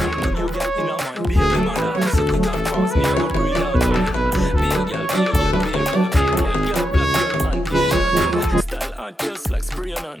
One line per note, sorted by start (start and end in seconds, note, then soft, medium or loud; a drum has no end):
0.00 0.36 C#5 medium
0.00 0.37 C#5 loud
0.10 davul high soft
0.17 0.28 G#1 medium
0.17 davul high medium
0.30 davul high soft
0.34 0.45 F3 medium
0.34 0.45 G#3 medium
0.34 0.47 A4 medium
0.34 0.49 A4 medium
0.34 davul high medium
0.45 0.53 B4 medium
0.45 0.56 B4 medium
0.45 davul high soft
0.54 1.11 C#5 medium
0.54 1.12 C#5 loud
0.77 0.86 F3 medium
0.77 0.84 G#3 medium
1.16 1.26 F3 medium
1.16 1.24 G#3 medium
1.35 1.58 D2 loud
1.35 1.54 G#4 medium
1.35 1.55 G#4 loud
1.35 davul low loud
1.55 1.64 F#3 medium
1.55 1.65 A3 medium
1.55 1.67 A4 medium
1.55 1.71 A4 loud
1.55 davul high medium
1.66 1.76 G#4 medium
1.66 1.79 G#4 medium
1.66 davul high soft
1.74 1.87 A1 medium
1.74 1.93 B4 medium
1.74 1.95 B4 medium
1.74 davul high medium
1.86 davul high soft
1.93 2.04 F#3 medium
1.93 2.08 C#5 medium
1.93 2.08 C#5 loud
1.93 davul high medium
1.99 2.06 A3 medium
2.05 2.15 B4 medium
2.05 2.16 B4 medium
2.05 davul high soft
2.13 2.37 D2 medium
2.13 2.32 A4 loud
2.13 2.34 A4 loud
2.13 davul low loud
2.33 2.43 F#3 medium
2.33 2.35 A4 soft
2.33 2.36 A4 medium
2.33 davul high medium
2.37 2.45 A3 medium
2.43 2.54 G#4 medium
2.43 2.56 G#4 medium
2.43 davul high soft
2.53 2.66 A1 medium
2.53 2.73 A4 medium
2.53 2.71 A4 medium
2.53 davul high medium
2.66 davul high soft
2.72 2.96 A4 loud
2.72 2.93 A4 loud
2.72 davul high medium
2.76 2.83 F#3 medium
2.76 2.84 A3 medium
2.87 3.16 B4 loud
2.87 davul high soft
2.94 3.18 C#2 loud
2.94 3.14 B4 loud
2.94 davul low loud
3.13 3.23 F3 medium
3.13 3.20 C#5 medium
3.13 3.16 C#5 loud
3.13 davul high medium
3.17 3.25 C#4 medium
3.17 3.24 B4 medium
3.17 3.21 C#5 loud
3.22 3.31 B4 medium
3.22 3.25 C#5 medium
3.26 3.37 B4 medium
3.26 davul high soft
3.30 3.50 C#5 medium
3.34 3.45 G#1 medium
3.34 3.55 C#5 loud
3.34 davul high medium
3.45 davul high soft
3.51 3.62 F3 medium
3.51 3.63 D5 loud
3.55 3.64 C#4 medium
3.55 3.69 D5 loud
3.55 davul high medium
3.62 3.76 C#5 medium
3.67 3.81 C#5 medium
3.67 davul high soft
3.74 3.96 B1 loud
3.74 3.93 B4 loud
3.74 davul low loud
3.80 3.98 B4 loud
3.85 davul high soft
3.91 4.02 F#3 medium
3.91 4.02 A4 loud
3.91 davul high medium
3.96 4.04 D4 medium
3.96 4.06 A4 medium
4.02 4.12 A4 medium
4.07 4.14 A4 medium
4.13 4.31 B1 medium
4.13 4.32 B4 loud
4.13 davul high medium
4.20 4.35 B4 medium
4.26 davul high soft
4.33 4.51 C#2 medium
4.33 4.42 F#3 medium
4.33 4.43 D4 medium
4.33 4.56 B4 medium
4.40 4.59 B4 medium
4.44 davul high soft
4.53 4.75 D2 medium
4.53 4.74 A4 loud
4.53 davul low medium
4.57 4.75 A4 medium
4.74 4.83 F#3 medium
4.74 4.82 D4 medium
4.74 4.86 B4 medium
4.74 davul high medium
4.78 4.90 B4 medium
4.84 4.93 A4 medium
4.84 davul high soft
4.89 5.03 A1 medium
4.89 4.99 A4 soft
4.89 5.12 C#5 medium
4.94 davul high medium
4.98 5.20 C#5 medium
5.04 davul high soft
5.11 5.22 F#3 medium
5.11 5.22 D4 medium
5.11 5.33 D5 loud
5.11 davul high medium
5.18 5.42 D5 loud
5.25 davul high soft
5.32 5.55 D2 medium
5.32 5.52 A4 loud
5.32 davul low loud
5.41 5.56 A4 medium
5.53 5.61 F#3 medium
5.53 5.62 D4 medium
5.53 5.65 B4 loud
5.53 davul high medium
5.58 5.70 B4 medium
5.63 5.77 A4 loud
5.63 davul high soft
5.68 5.78 A4 medium
5.73 5.84 D2 medium
5.73 5.97 C#5 loud
5.73 5.99 C#5 loud
5.73 davul high medium
5.86 davul high soft
5.93 6.02 F#3 medium
5.93 6.03 D4 medium
5.93 6.14 D5 loud
5.93 davul high medium
5.97 6.15 D5 loud
6.06 davul high soft
6.14 6.35 C#2 medium
6.14 6.36 G#4 loud
6.14 6.40 G#4 medium
6.14 davul low loud
6.33 6.41 F3 medium
6.33 6.43 C#4 medium
6.33 6.45 A4 medium
6.33 davul high medium
6.39 6.52 A4 medium
6.44 6.72 G#4 loud
6.44 davul high soft
6.50 6.64 G#1 medium
6.50 6.76 G#4 medium
6.54 davul high medium
6.65 davul high soft
6.74 6.81 F3 medium
6.74 6.83 C#4 medium
6.74 6.85 B4 medium
6.74 6.89 B4 medium
6.74 davul high medium
6.83 6.92 C#5 medium
6.83 davul high soft
6.88 6.94 C#5 medium
6.92 7.14 C#2 loud
6.92 7.48 C#5 loud
6.92 davul low loud
6.98 7.51 C#5 medium
7.06 davul high soft
7.14 7.22 F3 medium
7.14 7.21 C#4 medium
7.14 davul high medium
7.26 davul high soft
7.33 7.44 G#1 medium
7.33 davul high medium
7.52 7.61 F3 medium
7.52 7.60 C#4 medium
7.52 davul high medium
7.63 davul high soft
7.71 7.93 C#2 loud
7.71 7.81 F3 medium
7.71 7.80 G#3 medium
7.71 7.93 B4 loud
7.91 8.00 F3 medium
7.91 8.01 G#3 medium
7.91 8.31 C#5 loud
8.12 8.23 G#1 medium
8.12 8.20 F3 medium
8.12 8.21 G#3 medium
8.30 8.39 F3 medium
8.30 8.41 G#3 medium
8.30 8.54 A4 medium
8.30 8.53 A4 loud
8.51 8.61 C#2 loud
8.51 8.60 F3 medium
8.51 8.60 G#3 medium
8.51 8.61 G#4 loud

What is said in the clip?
And turn your girl in a mind. Baby mother, ah, be so quick and fast, me I go breathe out on me. Be a girl, be a girl, be a girl. White girl, black girl, and Asian. Yeah, style art just like spraying on.